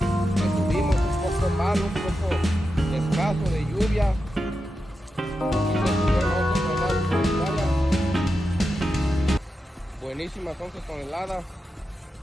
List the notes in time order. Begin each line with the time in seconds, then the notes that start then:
Already playing: F4
0.01 G2 F3 A#3, kick, open hi-hat
0.36 snare, closed hi-hat
0.40 D#4
0.57 F#2
0.70 D2, kick, open hi-hat
0.74 D4
0.92 F4, kick, ride
1.27 G4, open hi-hat
1.39 F2 G#4, kick, open hi-hat
1.75 snare, closed hi-hat
1.95 F2 E3 D4 F#4 G#4, open hi-hat
2.08 E2, kick, open hi-hat
2.31 E3 D4 F#4 G#4
2.44 snare, closed hi-hat
2.64 E2
2.77 D#2 D#3 A#3 C#4 G#4, kick, open hi-hat
3.12 snare, closed hi-hat
3.45 A#1, kick, open hi-hat
3.79 A1, snare, closed hi-hat
4.02 kick, open hi-hat
4.36 G#3 C#4 F4
5.18 D#3 C#4 G4 C5
5.41 C4 D#4
5.52 G#2 D#4 F#4, kick, ride
5.75 F#3 C#4 D#4
5.82 G4
5.86 F#2 D#4 G#4, kick, snare, hi-hat pedal, ride
6.08 F#3 C#4 D#4, kick
6.20 F2 F#4 B4, kick, ride
6.55 D#2, kick, snare, hi-hat pedal, ride
6.77 ride
6.89 F#2 F#4 A#4, kick, ride
7.11 E3 A#3 C4 E4 G#4
7.23 D#2, kick, snare, hi-hat pedal, ride
7.46 F#4, ride
7.50 D#4
7.57 C#2 E4, kick, ride
7.63 C#4
7.92 F#2, kick, snare, hi-hat pedal, ride
8.14 F3 C4 D#4 G#4, snare
8.26 F2, kick, ride
8.60 D#2, kick, snare, hi-hat pedal, ride
8.81 D#2 F3 C4 D#4 G#4, ride
8.94 C#2, kick, ride
9.28 C2 F3 C4 D#4 G#4, kick, snare, hi-hat pedal, ride